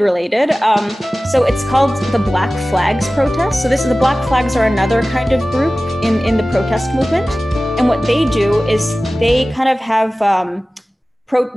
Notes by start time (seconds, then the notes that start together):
0.50 snare
0.76 snare
0.88 snare
1.00 E5, snare
1.13 snare
1.25 mid tom
1.37 D5, mid tom
1.49 G1 G3 D4 G4 B4, kick, closed hi-hat
1.75 G1 G4 B4, closed hi-hat
1.79 D4 D5
1.88 closed hi-hat
2.00 G1 G3 D4, snare, closed hi-hat
2.04 G4 B4
2.25 G4 B4 F#5, kick, closed hi-hat
2.30 D4
2.50 D2 G3 D4 G4, closed hi-hat
2.55 B4
2.76 D4 G4 B4 G5, closed hi-hat
2.99 G1 G3 D4 C5 E5, snare, closed hi-hat
3.04 G4 B4
3.26 B1 G4 B4 D5, kick, closed hi-hat
3.30 D4
3.39 closed hi-hat
3.51 C2 C3 E3 G3 C4 E4 C5 F#5, kick, closed hi-hat
3.78 G3 C4 E4 C5 E5, closed hi-hat
4.01 C2 G3 D5, snare, closed hi-hat
4.06 C4 E4 C5
4.26 C2 C4 E4 C5, kick, closed hi-hat
4.31 G3
4.40 closed hi-hat
4.52 C2 C3 E3 G3 C4 E4 C5, closed hi-hat
4.77 C2 E4 C5, closed hi-hat
4.81 G3 C4
4.89 closed hi-hat
5.01 C2 G3 C4 C5 E5, snare, closed hi-hat
5.05 E4
5.27 F1 F4 A4, kick, closed hi-hat
5.32 C4
5.39 D5, closed hi-hat
5.51 F1 F3 G3, closed hi-hat
5.55 C4 F4 A4
5.75 F1 D5, closed hi-hat
5.80 C4 F4 A4
5.89 closed hi-hat
6.01 F1 G3 C4 F4, snare, closed hi-hat
6.06 A4
6.27 F4 A4 F5, kick, closed hi-hat
6.31 C4
6.52 C2 F3 G3 C4 F4 A4, closed hi-hat
6.77 F4 A4 G5, closed hi-hat
6.82 C4
7.01 F1 G3 C4 F4 E5, snare, closed hi-hat
7.06 A4
7.26 D2 F4 G4 A4 D5, kick, closed hi-hat
7.31 C4 F4
7.39 closed hi-hat
7.51 A1 A2 D3, kick, closed hi-hat
7.55 A3 D4 E4 A4
7.77 E4 A4, closed hi-hat
7.82 A3 D4
8.02 A1 A3, snare, closed hi-hat
8.06 D4 E4 A4
8.27 A1 A4, kick, closed hi-hat
8.31 A3 D4 E4
8.41 closed hi-hat
8.51 A1 A2 D3 A3 D4 E4, closed hi-hat
8.56 A4
8.77 A1 D4 E4 A4, closed hi-hat
8.82 A3
8.90 closed hi-hat
9.03 E2 A3 D4 E4, snare
9.08 A4
9.15 high tom
9.27 D2 D3 A3 D4 F#4 A4, kick, crash